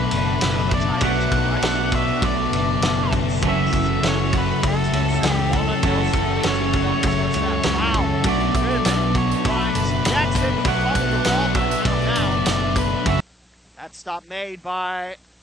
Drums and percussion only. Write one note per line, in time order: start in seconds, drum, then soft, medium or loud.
0.11 ride medium
0.41 snare loud
0.41 ride medium
0.71 kick medium
0.71 ride medium
1.01 kick loud
1.01 ride medium
1.32 kick medium
1.32 ride medium
1.62 snare loud
1.62 ride medium
1.92 kick medium
1.92 ride medium
2.22 kick loud
2.22 ride medium
2.53 ride medium
2.82 snare loud
2.82 ride medium
3.13 kick medium
3.13 ride medium
3.42 kick loud
3.42 ride medium
3.73 kick medium
3.73 ride medium
4.03 snare loud
4.03 ride medium
4.33 kick medium
4.33 ride medium
4.63 kick loud
4.63 ride medium
4.93 ride medium
5.23 snare loud
5.23 ride loud
5.53 kick medium
5.53 ride medium
5.83 kick loud
5.83 ride medium
6.13 kick medium
6.13 ride medium
6.43 snare loud
6.43 ride medium
6.73 kick medium
6.73 ride medium
7.03 kick loud
7.03 ride medium
7.34 ride medium
7.63 snare loud
7.63 ride medium
7.94 kick medium
7.94 ride medium
8.24 kick loud
8.24 ride medium
8.24 tambourine soft
8.41 tambourine soft
8.54 kick medium
8.54 ride medium
8.54 tambourine medium
8.71 tambourine soft
8.85 snare loud
8.85 ride medium
8.85 tambourine medium
9.01 tambourine soft
9.15 kick medium
9.15 ride medium
9.15 tambourine soft
9.31 tambourine medium
9.45 kick loud
9.45 ride medium
9.61 tambourine soft
9.75 ride medium
9.75 tambourine medium
9.91 tambourine soft
10.05 snare loud
10.05 ride medium
10.05 tambourine medium
10.35 kick medium
10.35 ride medium
10.35 tambourine medium
10.65 kick loud
10.65 ride medium
10.65 tambourine soft
10.81 tambourine soft
10.95 kick medium
10.95 ride medium
10.95 tambourine medium
11.11 tambourine soft
11.25 snare loud
11.25 ride loud
11.25 tambourine medium
11.41 tambourine soft
11.55 kick medium
11.55 ride medium
11.55 tambourine soft
11.71 tambourine medium
11.85 kick loud
11.85 ride loud
12.02 tambourine soft
12.16 ride medium
12.16 tambourine medium
12.31 tambourine soft
12.46 snare loud
12.46 ride medium
12.46 tambourine medium
12.76 kick medium
12.76 ride medium
12.76 tambourine medium
13.06 kick loud
13.06 ride medium
13.06 tambourine soft